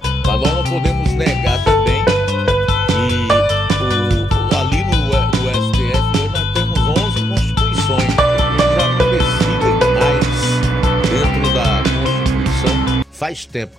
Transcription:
<<
  \new Staff \with { instrumentName = "Clean electric guitar" } { \time 4/4 \key a \dorian \tempo 4 = 147 b'8 c''8 a'8 g'4 fis'8 g'8 e'8 | b'8 a'8 b'8 c''8 b'8 a'8 a'8 b'8 | b'8 a'8 b'8 b'4 a'8 a'8 g'8 | b'8 a'8 b'8 c''8 b'8 a'8 a'8 b'8 |
b'8 a'8 b'8 b'4 a'8 a'8 g'8 | b'8 a'8 b'8 c''8 b'8 a'8 a'8 b'8 | b'8 a'8 b'8 b'4 a'8 a'8 g'8 | c''8 a'8 b'8 c''8 b'8 a'8 a'8 b'8 | }
  \new Staff \with { instrumentName = "Upright piano" } { \time 4/4 \key a \dorian r1 | a'4 b'4 b'2 | d''2 r2 | r1 |
r1 | d''4 d''4 b'4. a'8 | b'8 b'2. r8 | r1 | }
  \new Staff \with { instrumentName = "Overdriven electric guitar" } { \time 4/4 \key a \dorian r1 | r1 | r1 | r1 |
r1 | <b, fis b d'>8. <fis b d'>8. <b, fis b d'>4 <b, fis b d'>8 <b, fis b d'>4 | <b, fis b d'>8. <fis b d'>8. <b, fis b d'>4 <b, fis b d'>8 <b, fis b d'>8 <c g c' e'>8~ | <c g c' e'>8. <g c' e'>8. <c g c' e'>4 <c g c' e'>8 <c g c' e'>4 | }
  \new Staff \with { instrumentName = "Fingered electric bass" } { \clef bass \time 4/4 \key a \dorian c,8 c,8 c,8 c8 c,8 c,8 b,,8 fis,,8 | g,,8 g,,8 g,,8 g,8 g,,8 g,,8 fis,,8 fis,,8 | g,,8 g,,8 g,,8 g,8 g,,8 g,,8 fis,,8 g,,8 | a,,8 a,,8 a,,8 a,8 a,,8 a,,8 g,,8 g,,8 |
a,,8 a,,8 a,,8 a,8 a,,8 a,,8 g,,8 a,,8 | b,,8 b,,8 b,,8 b,8 b,,8 b,,8 a,,8 a,,8 | b,,8 b,,8 b,,8 b,8 b,,8 b,,8 a,,8 c,8~ | c,8 c,8 c,8 c8 c,8 c,8 c,8 b,,8 | }
  \new DrumStaff \with { instrumentName = "Drums" } \drummode { \time 4/4 hh8 <hh bd>8 <hh sn>8 hh8 <hh bd>8 <hh bd>8 <hh sn>8 <hho bd>8 | <hh bd>8 <hh bd>8 <hh sn>8 hh8 <hh bd>8 <hh bd>8 <hh sn>8 hh8 | hh8 hh8 <hh sn>8 hh8 <hh bd>8 <hh bd>8 <hh sn>8 <hh bd>8 | <hh bd>8 <hh bd>8 <hh sn>8 hh8 <hh bd>8 <hh bd sn>8 <hh sn>8 hh8 |
hh8 <hh bd>8 <hh sn>8 hh8 <hh bd>8 <hh bd sn>8 sn8 sn16 sn16 | <hh bd>8 <hh bd>8 <hh sn>8 hh8 <hh bd>8 <hh bd>8 <hh sn>8 hh8 | hh8 hh8 <hh sn>8 hh8 <hh bd>8 <hh bd>8 <hh sn>8 <hh bd>8 | hh8 <hh bd>8 <hh sn>8 hh8 <hh bd>8 <hh bd>8 <hh sn>8 hh8 | }
>>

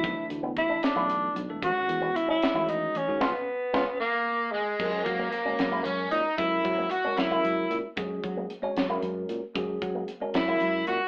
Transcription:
<<
  \new Staff \with { instrumentName = "Tenor saxophone" } { \time 6/8 \key cis \minor \tempo 4. = 76 e'8 r8 e'8 d'4 r8 | fis'4 e'16 e'8. dis'8 cis'8 | b4. ais4 gis8~ | \key fis \mixolydian gis8 ais8 ais4 cis'8 dis'8 |
e'4 fis'8 e'4 r8 | r2. | r4. e'4 fis'8 | }
  \new Staff \with { instrumentName = "Overdriven electric guitar" } { \time 6/8 \key cis \minor r2. | r2. | r4. ais4 gis8~ | \key fis \mixolydian gis8 ais8 ais4 cis'8 dis'8 |
e'4 fis'8 e'4 r8 | r2. | r4. e'4 fis'8 | }
  \new Staff \with { instrumentName = "Clean electric guitar" } { \time 6/8 \key cis \minor r8. b8 d'8 e'8 r8. | r8. b8 cis'8 e'8 r8. | <b cis' eis'>8 r8 <b cis' eis'>8 r4. | \key fis \mixolydian r8. ais8 cis'8 e'8 r8. |
r8. ais8 cis'8 e'8 r8. | r8. ais8 cis'8 e'8 r8. | r8. ais8 cis'8 e'8 r8. | }
  \new Staff \with { instrumentName = "Tine electric piano" } { \time 6/8 \key cis \minor <e a d' e'>4. r16 <e a d' a'>8. r16 <e a d' a'>16 | <dis gis cis' fis'>4. r16 <dis gis cis' fis'>8. r16 <dis gis cis' fis'>16 | <b cis' eis'>8 r8 <b cis' eis'>8 r4. | \key fis \mixolydian <gis cis' fis' ais'>4 r16 <gis cis' fis' cis''>8 <gis cis' fis' ais'>4 r16 |
<gis cis' fis' ais'>4 r16 <gis cis' fis' ais'>8 <gis cis' fis' ais'>4 r16 | <gis cis' fis' gis'>4 r16 <gis cis' fis' cis''>8 <gis cis' fis' ais'>4 r16 | <gis cis' fis' gis'>4 r16 <gis cis' fis' ais'>8 <gis cis' fis' ais'>4 r16 | }
  \new Staff \with { instrumentName = "Fretless electric bass" } { \clef bass \time 6/8 \key cis \minor b,,16 r16 d,8 r8. b,,8. b,,16 e,,16 | a,,16 r16 e,8 r8. a,,8. a,,16 gis,16 | cis,16 r8. cis,16 r4. r16 | \key fis \mixolydian fis,8 fis8 r8 fis,8 fis,8 ais,16 r16 |
fis,8 fis8 r8 fis,8 fis,8 ais,16 r16 | fis,8 fis8 r8 fis,8 fis,8 ais,16 r16 | fis,8 fis8 r8 fis,8 fis,8 ais,16 r16 | }
  \new DrumStaff \with { instrumentName = "Drums" } \drummode { \time 6/8 <hh bd>8 hh8 <hh bd>8 <hh sn>8 hh8 hh8 | <hh bd>8 hh8 hh8 <hh sn>8 hh8 hh8 | <bd sn>4 <bd sn>8 r4. | <cymc bd>8 <hh bd>8 hh8 <hh sn>8 hh8 hh8 |
<hh bd>8 <hh bd>8 hh8 <hh sn>8 hh8 hh8 | <hh bd>8 <hh bd>8 hh8 <hh sn>8 hh8 hh8 | <hh bd>8 <hh bd>8 hh8 <hh sn>8 hh8 hh8 | }
>>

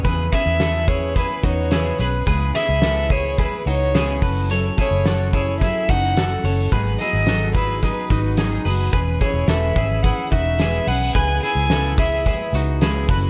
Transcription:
<<
  \new Staff \with { instrumentName = "Violin" } { \time 4/4 \key e \major \tempo 4 = 108 r8 e''4 cis''8 b'8 cis''4 r8 | r8 e''4 cis''8 b'8 cis''4 r8 | r8 cis''4 cis''8 e''8 fis''4 r8 | r8 dis''4 b'8 b'4 r4 |
r8 cis''8 e''4 fis''8 e''4 fis''8 | gis''8 gis''4 e''4 r4. | }
  \new Staff \with { instrumentName = "Clean electric guitar" } { \time 4/4 \key e \major <gis' b'>8 <e' gis'>8 <e' a'>8 <e' gis'>8 <e' gis'>8 <dis' fis'>8 <e' gis'>8 <gis' b'>8 | <gis' b'>8 <e' gis'>8 <e' a'>8 <e' gis'>8 <e' gis'>8 <dis' fis'>8 <e' gis'>8 <fis' b'>8 | <a' cis''>8 <e' gis'>8 <fis' a'>8 <e' gis'>8 <e' gis'>8 <dis' fis'>8 <fis' a'>8 <a' cis''>8 | <gis' b'>8 <e' gis'>8 <fis' a'>8 <e' gis'>8 <dis' gis'>8 <dis' fis'>8 <dis' gis'>8 <gis' b'>8 |
<gis' b'>8 <e' gis'>8 <e' a'>8 <e' gis'>8 <e' gis'>8 <dis' fis'>8 <e' gis'>8 <gis' b'>8 | <gis' b'>8 <e' gis'>8 <e' a'>8 <e' gis'>8 <e' gis'>8 <dis' fis'>8 <e' gis'>8 <fis' b'>8 | }
  \new Staff \with { instrumentName = "Twelve-string acoustic guitar" } { \time 4/4 \key e \major <cis e b cis' gis' b'>8 <b cis' gis' b'>8 <cis e b cis' gis' b'>8 <b cis' gis' b'>8 <b cis' gis' b'>8 <b cis' gis' b'>8 <cis e b cis' gis' b'>8 <b cis' gis' b'>8 | <cis gis b e' gis'>8 <b e' gis'>8 <cis gis b e' gis'>8 <b e' gis'>8 <gis b e' gis'>8 <b e' gis'>8 <cis gis b e' gis'>8 <cis' e' a'>8 | <fis cis' e' a'>8 <cis' e' a'>8 <fis cis' e' a'>8 <cis' e' a'>8 <fis cis' e' a'>8 <cis' e' a'>8 <fis cis' e' a'>8 <cis' e' a'>8 | <gis, dis fis b dis' gis'>8 <fis b dis' gis'>8 <gis, dis fis b dis' gis'>8 <fis b dis' gis'>8 <fis b dis' gis'>8 <fis b dis' gis'>8 <gis, dis fis b dis' gis'>8 <fis b dis' gis'>8 |
<e gis cis' gis' b'>8 <cis' gis' b'>8 <e gis cis' gis' b'>8 <cis' gis' b'>8 <gis cis' gis' b'>8 <cis' gis' b'>8 <e gis cis' gis' b'>8 <cis' gis' b'>8 | <cis gis b e' gis'>8 <b e' gis'>8 <cis gis b e' gis'>8 <b e' gis'>8 <gis b e' gis'>8 <b e' gis'>8 <cis gis b e' gis'>8 <cis' e' a'>8 | }
  \new Staff \with { instrumentName = "Fingered electric bass" } { \clef bass \time 4/4 \key e \major e,8 r16 e,4. r16 e,4 b,,8 | cis,8 r16 cis,4. r16 cis,4 fis,,8~ | fis,,8 r16 fis,,4. r16 fis,,4 fis,,8 | gis,,8 r16 gis,,4. r16 gis,,4 fis,,8 |
e,,8 r16 e,,16 e,,8 gis,,8. r16 e,,4 b,,8 | cis,8 r16 cis,4. r16 cis,4 fis,,8 | }
  \new DrumStaff \with { instrumentName = "Drums" } \drummode { \time 4/4 <hh bd>8 <hh bd sn>8 <hh sn>8 <hh bd>8 <hh bd>8 <hh bd>8 <hh sn>8 hh8 | <hh bd>8 <hh sn>8 <hh sn>8 <hh bd>8 <hh bd>8 hh8 <hh sn>8 <hho bd>8 | hh8 <hh bd sn>8 <hh sn>8 <hh bd>8 <hh bd>8 <hh bd>8 <hh sn>8 hho8 | <hh bd>8 hh8 <hh sn>8 <hh bd>8 <hh bd>8 <hh bd>8 <hh sn>8 hho8 |
<hh bd>8 <hh bd sn>8 <hh sn>8 <hh bd>8 <hh bd>8 <hh bd>8 <hh sn>8 hho8 | <hh bd>8 hh8 <hh sn>8 <hh bd>8 <hh bd>8 hh8 <hh sn>8 <hho bd>8 | }
>>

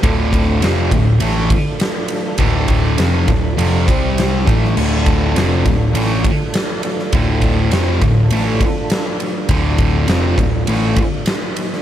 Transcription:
<<
  \new Staff \with { instrumentName = "Tonewheel organ" } { \time 4/4 \key d \minor \tempo 4 = 101 <a d' f' a'>1 | \tuplet 3/2 { <bes ees' fis' bes'>8 <a d' f' a'>4~ } <a d' f' a'>4. <g c' g' c''>4 <a d' f' a'>8~ | <a d' f' a'>2.~ <a d' f' a'>8 <a d' f' a'>8~ | <a d' f' a'>2.~ <a d' f' a'>8 <a d' f'>8~ |
<a d' f'>2.~ \tuplet 3/2 { <a d' f'>8. <fis bes ees'>8 <f a d'>16 } | }
  \new Staff \with { instrumentName = "Distorted electric guitar" } { \clef bass \time 4/4 \key d \minor <d, a, d>4 <f, c f>8 <d, a,>8 <a, e a>8 r4. | <d, a, d>4 <f, c f>8 <d, a,>8 <f, c f>8 <c g c'>4 <a, e a>8 | <d, a, d>4 <f, c f>8 <d, a,>8 <a, e a>8 r4. | <d, a, d>4 <f, c f>8 <d, a,>8 <a, e a>8 r4. |
<d, a, d>4 <f, c f>8 <d, a,>8 <a, e a>8 r4. | }
  \new Staff \with { instrumentName = "Picked electric bass" } { \clef bass \time 4/4 \key d \minor d,,4 f,,8 d,,8 a,,8 r4. | d,,4 f,,8 d,,8 f,,8 c,4 a,,8 | d,,4 f,,8 d,,8 a,,8 r4. | d,,4 f,,8 d,,8 a,,8 r4. |
d,,4 f,,8 d,,8 a,,8 r4. | }
  \new DrumStaff \with { instrumentName = "Drums" } \drummode { \time 4/4 <bd cymr>8 <bd cymr>8 <cymr sn>8 <bd cymr>8 cymr8 <bd cymr>8 <cymr sn>8 cymr8 | <bd cymr>8 <bd cymr>8 <cymr sn>8 <bd cymr>8 cymr8 <bd cymr>8 <cymr sn>8 <bd cymr>16 sn16 | cymc8 <bd cymr>8 <cymr sn>8 <bd cymr>8 cymr8 <bd cymr>8 <cymr sn>8 cymr16 sn16 | <bd cymr>8 <bd cymr>8 <cymr sn>8 <bd cymr>8 cymr8 <bd cymr>8 <cymr sn>8 cymr8 |
<bd cymr>8 <bd cymr>8 <cymr sn>8 <bd cymr>8 cymr8 <bd cymr>8 <cymr sn>8 cymr16 sn16 | }
>>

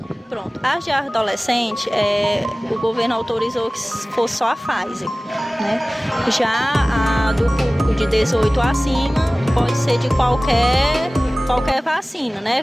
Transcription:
<<
  \new Staff \with { instrumentName = "Synth bell" } { \time 4/4 \key bes \minor \tempo 4 = 143 des'''8. ees'''8 f'''8 des'''16 r8 ees'''8 f'''4 | des'''8. c'''8 bes''8 c'''16 r8 des'''8 c'''8 bes''8 | c'''8. des'''8 ees'''8 c'''16 r8 des'''8 ees'''4 | c'''8. bes''8 a''8 bes''16 r8 c'''4 a''8 |
des'''8. ees'''8 f'''8 des'''16 r8 ees'''8 f'''4 | des'''8. c'''8 bes''8 c'''16 r8 des'''8 c'''8 bes''8 | c'''8. des'''8 ees'''8 c'''16 r8 des'''8 ees'''4 | }
  \new Staff \with { instrumentName = "Accordion" } { \time 4/4 \key bes \minor r1 | r1 | r1 | r1 |
<bes des' bes'>1~ | <bes des' bes'>1 | <a c' a'>1 | }
  \new Staff \with { instrumentName = "Accordion" } { \clef bass \time 4/4 \key bes \minor r1 | r1 | r1 | r1 |
f1~ | f1~ | f1 | }
  \new Staff \with { instrumentName = "Synth pluck" } { \clef bass \time 4/4 \key bes \minor r1 | r1 | r1 | r1 |
des8 des'8 f4 des8 des'8 des''4 | des8 des'8 f4 des8 des'8 des''4 | c8 c'8 f4 c8 c'8 c''4 | }
  \new Staff \with { instrumentName = "808-style bass" } { \clef bass \time 4/4 \key bes \minor r1 | r1 | r1 | r1 |
bes,,8 bes,,8 bes,,8 bes,,8. f,16 bes,,4 f16 bes,,16 | bes,,8 bes,,4~ bes,,16 f,8 des16 bes,4. | f,,8 f,,8 c,8 f,,8 r8 f,,4. | }
  \new DrumStaff \with { instrumentName = "Drums" } \drummode { \time 4/4 r4 r4 r4 r4 | r4 r4 r4 r4 | r4 r4 r4 r4 | r4 r4 r4 r4 |
<hh bd>8. hh16 r8 <hh bd>8 <hh sn>8 <hh bd>8 r16 hh16 ss16 hh16 | <hh bd>8 hh16 hh16 r8 ss16 bd16 hh8 <hh bd>16 hh16 sn8 hh8 | <hh bd>8. hh16 r8 <hh bd>8 <hh sn>8 <hh bd>8 r16 hh16 ss16 hh16 | }
>>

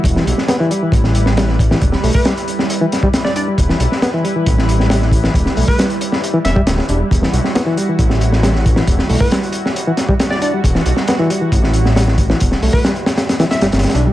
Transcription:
<<
  \new Staff \with { instrumentName = "Synth pluck" } { \time 4/4 \key e \minor \tempo 4 = 136 r1 | r8. b'4. r4 d''16 d''16 r16 | r1 | r8. b'4. r16 e''4 r8 |
r1 | r8. b'4. r4 d''16 d''16 r16 | r1 | r8. b'4. r16 e''4 r8 | }
  \new Staff \with { instrumentName = "Analog synth pad" } { \time 4/4 \key e \minor << { b'1~ | b'1~ | b'1~ | b'1 |
fis'1~ | fis'1~ | fis'1~ | fis'1 | } \\ { <g e'>1~ | <g e'>1~ | <g e'>1~ | <g e'>1~ |
<g e'>1~ | <g e'>1~ | <g e'>1~ | <g e'>1 | } >> }
  \new Staff \with { instrumentName = "Reed electric piano" } { \clef bass \time 4/4 \key e \minor r16 e16 r8 b16 e16 g16 e16 r4 g16 r8 e16 | r8 a8 g16 r4 e16 r16 g16 r8 d'16 g16 | r16 e16 r8 b16 e16 g16 e16 r4 g16 r8 e16 | r8 a8 g16 r4 e16 r16 g16 r8 d'16 g16 |
r16 e16 r8 b16 e16 g16 e16 r4 g16 r8 e16 | r8 a8 g16 r4 e16 r16 g16 r8 d'16 g16 | r16 e16 r8 b16 e16 g16 e16 r4 g16 r8 e16 | r8 a8 g16 r4 e16 r16 g16 r8 d'16 g16 | }
  \new Staff \with { instrumentName = "Detuned saw bass" } { \clef bass \time 4/4 \key e \minor e,,16 r16 b,,16 r4 r16 a,,4.~ a,,16 r16 | e,,16 r16 b,,16 r2. r16 | e,,16 r16 b,,16 r4 r16 a,,4.~ a,,16 r16 | e,,16 r16 b,,16 r4. r16 e,,16 d,,16 d,,16 r16 e,,16 r16 |
e,,16 r16 b,,16 r4 r16 a,,4.~ a,,16 r16 | e,,16 r16 b,,16 r2. r16 | e,,16 r16 b,,16 r4 r16 a,,4.~ a,,16 r16 | e,,16 r16 b,,16 r2 g,,16 g,,16 r16 b,,16 r16 | }
  \new DrumStaff \with { instrumentName = "Drums" } \drummode { \time 4/4 <hh bd>16 sn16 hh16 sn16 <hh sn>8 hh8 <hh bd>16 sn16 hh16 sn16 <hh sn>16 sn16 <hh bd>16 sn16 | <hh bd>16 sn16 hho16 bd16 <hh sn>16 hh16 hh16 sn16 hh8 <hh sn>16 bd16 <hh sn>16 sn16 hh8 | <hh bd>16 sn16 hh16 sn16 <hh sn>8 hh8 <hh bd>16 sn16 hh16 sn16 <hh sn>16 sn16 <hh bd>16 sn16 | <hh bd>16 sn16 hho16 bd16 <hh sn>16 hh16 hh16 sn16 hh8 <hh sn>16 bd16 <hh sn>16 sn16 hh8 |
<hh bd>16 sn16 hh16 sn16 <hh sn>8 hh8 <hh bd>16 sn16 hh16 sn16 <hh sn>16 sn16 <hh bd>16 sn16 | <hh bd>16 sn16 hho16 bd16 <hh sn>16 hh16 hh16 sn16 hh8 <hh sn>16 bd16 <hh sn>16 sn16 hh8 | <hh bd>16 sn16 hh16 sn16 <hh sn>8 hh8 <hh bd>16 sn16 hh16 sn16 <hh sn>16 sn16 <hh bd>16 sn16 | <hh bd>16 sn16 hho16 bd16 <hh sn>16 hh16 <hh sn>16 <hh sn>16 <hh sn>16 <hh sn>16 <hh sn>16 <hh sn>16 <hh sn>32 <hh sn>32 <hh sn>32 <hh sn>32 hh8 | }
>>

